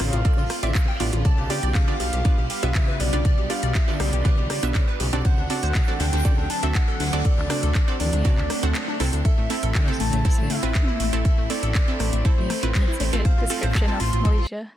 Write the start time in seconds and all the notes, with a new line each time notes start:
Already playing: A3 C4 F4
0.00 A1 F5, cross-stick, open hi-hat, ride
0.13 A1 F4, closed hi-hat
0.25 C4 F4 A4 D5, kick, closed hi-hat, ride
0.38 A1 F4, ride
0.50 F4, cross-stick, open hi-hat, ride
0.63 A1 C4 F4 D5 E5, closed hi-hat
0.75 F4, kick, snare, clap, closed hi-hat, ride
0.88 G5
1.00 A1 B3 D4 F4 G4 D5, open hi-hat, ride
1.13 A1 F4, closed hi-hat
1.24 G3 B3 D5 A5, kick, closed hi-hat, ride
1.38 B1 G4, ride
1.50 B3 D4 F4 G4 D5 G5, snare, open hi-hat, ride
1.63 B1 D5, closed hi-hat, ride
1.75 G4 F5, kick, snare, clap, closed hi-hat, open hi-hat
1.88 B3 D4 F4 G4 D5
2.00 B1 G4 F5, open hi-hat, ride
2.13 B1 G4, closed hi-hat
2.25 B3 D4 F4 G4 B4 D5, kick, closed hi-hat, ride
2.38 B1 G4
2.50 G4 F5, open hi-hat, ride
2.63 B1 B3 D4 F4 G4 B4 E5, closed hi-hat
2.75 G4 E5, kick, snare, clap, closed hi-hat, ride
2.88 B4, ride
3.00 B1 G4 D5, open hi-hat, ride
3.13 B1 B3 D4 F4 G4 D5, closed hi-hat
3.25 D5, kick, closed hi-hat, ride
3.38 B1 G4
3.50 B3 D4 F4 G4 D5 F5, open hi-hat, ride
3.63 B1 D5, closed hi-hat
3.75 G4 E5, kick, snare, clap, closed hi-hat, ride
3.88 B3 D4 F4 G4 D5, snare
4.00 B1 G4 D5, cross-stick, open hi-hat, ride
4.13 B1 G4, closed hi-hat
4.25 B3 D4 F4 G4 B4 D5, kick, closed hi-hat, ride
4.38 B1 G4, ride
4.50 G4, cross-stick, open hi-hat, ride
4.63 B1 B3 D4 F4 G4 B4 E5, closed hi-hat
4.74 G4, kick, snare, clap, closed hi-hat, ride
4.88 B4
5.00 B1 G4, open hi-hat, ride
5.13 B1 C4 D4 F#4 G4 A4 D5, closed hi-hat
5.25 D3 F#3 A3 C4 C5 F#5, kick, closed hi-hat, ride
5.38 D2 D4, ride
5.50 C4 D4 F#4 A4 D5 F#5, snare, open hi-hat, ride
5.63 D2 C5, closed hi-hat, ride
5.75 D4, kick, snare, clap, closed hi-hat, open hi-hat
5.88 C4 D4 F#4 A4 D5
5.99 D2 D4 G5, snare, open hi-hat
6.13 D2 D4, snare, closed hi-hat, open hi-hat
6.25 C4 D4 F#4 A4 D5, kick, closed hi-hat, ride
6.38 D2 D4
6.50 D4 A5, open hi-hat, ride
6.63 D2 C4 D4 F#4 A4 E5, closed hi-hat
6.75 D4 F#5, kick, snare, clap, closed hi-hat, ride
6.88 A4, ride
7.00 D2 D4, snare, open hi-hat
7.06 snare, open hi-hat
7.13 D2 C4 D4 F#4 A4 D5, snare, closed hi-hat, open hi-hat
7.19 snare, open hi-hat
7.25 A4 D5, kick, closed hi-hat, ride
7.38 D2 D4
7.50 C4 D4 F#4 A4 D5, cross-stick, open hi-hat, ride
7.63 D2 A4, closed hi-hat
7.75 D4, kick, snare, clap, closed hi-hat, ride
7.88 C4 D4 F#4 A4 D5, snare
8.00 D2 D4 D5, open hi-hat, ride
8.13 D2 D4, closed hi-hat
8.24 C4 D4 F#4 A4 D5, kick, closed hi-hat, ride, swell
8.38 D2 D4, clap, ride
8.50 D4, cross-stick, open hi-hat, ride
8.63 D2 C4 D4 F#4 A4 F#5, closed hi-hat
8.75 D4, snare, clap, closed hi-hat, ride
8.88 D4
9.00 C2 C4 D4 E4 A4, open hi-hat, ride
9.13 D2 D4, closed hi-hat
9.25 E4 A4 E5, kick, closed hi-hat, ride
9.37 A1 A3, ride
9.50 A3 C4 E4 A4, snare, open hi-hat, ride
9.63 A1 A4, closed hi-hat, ride
9.75 A3 G5, kick, snare, clap, closed hi-hat, open hi-hat
9.88 C4 E4 A4
10.00 A1 A3 A5, open hi-hat, ride
10.13 A1 A3, closed hi-hat
10.25 C4 E4 A4 A5, kick, closed hi-hat, ride
10.38 A1 A3
10.50 A3 E5, open hi-hat, ride
10.63 A1 C4 E4 F4 B4, closed hi-hat
10.75 A3, kick, snare, clap, closed hi-hat, ride
10.88 E4, ride
10.99 A1 A3, open hi-hat, ride
11.13 A1 A3 C4 E4 A4, closed hi-hat
11.25 A4 E5, kick, closed hi-hat, ride
11.38 A1 A3
11.50 A3 C4 E4 A4 D5, open hi-hat, ride
11.63 A1 A4, closed hi-hat
11.75 A3, kick, snare, clap, closed hi-hat, ride
11.88 C4 E4 A4, snare
11.99 A1 A3, cross-stick, open hi-hat, ride
12.13 A1 A3, closed hi-hat
12.25 C4 E4 A4 C5, kick, closed hi-hat, ride
12.38 A1 A3, ride
12.50 A3, cross-stick, open hi-hat, ride
12.63 A1 C4 E4 F4 B4, closed hi-hat
12.74 A3 C5, kick, snare, clap, closed hi-hat, ride
12.88 E4
13.00 A1 A3, open hi-hat, ride
13.13 A1 A3 C4 F4 A4, closed hi-hat
13.25 F4 C5 F5, kick, closed hi-hat, ride
13.38 A1 F4, ride
13.50 C4 F4 A4, snare, open hi-hat, ride
13.63 A1 C5, closed hi-hat, ride
13.75 F4 A5, kick, snare, clap, closed hi-hat, open hi-hat
13.88 C4 F4 A4
14.00 A1 F4 C6, open hi-hat, ride
14.13 A1 F4, closed hi-hat
14.25 C4 F4 A4 C6, kick, closed hi-hat, ride
14.38 A1 F4